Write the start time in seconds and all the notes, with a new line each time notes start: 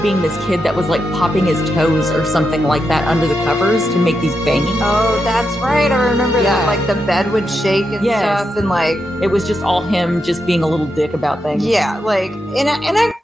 Already playing: G#1 G#2 A#3 G#4 A#4 C5 G#5 D#6
0.02 A#3
0.13 A#4
0.25 A#4
0.31 A#3 F4 F5
0.49 A#3 F#4 A#4 F#5
0.68 G#4
0.75 D#3
0.86 G#4 A#4
1.00 A#3
1.22 D#3 F4 C5 F5
1.40 A#3
1.47 A#3
1.59 A#4
1.72 A#3 A#4
1.79 C#4 C#5
1.95 A#3 D#4 A#4 D#5 D#6
2.13 G#4
2.21 D#3
2.31 A#4
2.45 A#3
2.51 F#4 F#5
2.67 A#1 A#2 F4 A#4 F5 C#6
2.86 A#3
2.94 A#3
3.06 F4
3.18 A#4
3.41 C#4 A#4 C#5
3.61 G#4
3.67 A#3
3.80 C4 A#4
3.91 F3
3.99 A#3
4.17 F3 A#3 A#4 C#5 C#6
4.35 A#3
4.42 F3
4.53 F4
4.67 A#4
4.72 A#3
4.91 C#4 A#4
5.11 G#4
5.15 A#3
5.29 A#4
5.41 F3
5.47 A#3
5.65 C#2 C#3 G#4 A#4 A#5 F6
5.84 G#3
5.89 C#4
6.02 F4 G#4
6.14 G#4
6.21 G#3
6.38 F4 G#4
6.57 F#4
6.62 C#4
6.75 G#4
6.87 G#3
6.92 G#3
7.10 G#2 C#4 F4 G#4 G#5
7.28 G#3
7.36 G#3
7.45 F4
7.65 G#3
7.84 F4 G#4
8.02 F#4
8.09 C#4
8.21 G#4
8.34 G#3
8.40 G#3
8.58 F1 F2 C4 A4 C5
8.77 A3
8.85 A3
8.95 F4
9.10 F4
9.15 A3
9.34 C4 D#4 A4 C5 D#5
9.52 F#4
9.60 A3
9.71 C#4 A4
9.85 C3
9.90 A3
10.09 C3 A3 F4 C5 F5
10.28 A3
10.35 C3
10.47 A#3 F4
10.61 A3 F4
10.83 A4
10.87 C4
11.05 F#4 F#5
11.12 A3
11.24 A4 A5
11.28 A4
11.39 C3
11.45 A3 F#4 F#5
11.65 G#1 G#2 F4 G#4 A#4 D#6
11.69 F5
11.85 G#3
11.94 G#3
12.05 D#4
12.22 D#4
12.27 G#3
12.48 A#3 D#4 G#4 D#5
12.70 F#4
12.76 G#3
12.90 G#4
13.03 D#3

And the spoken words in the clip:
being this kid that was like popping his toes or something like that under the covers to make these banging Oh, that's right. I remember Yeah. that. Like the bed would shake and Yes. stuff, and like it was just all him just being a little dick about things yeah, like and I, and I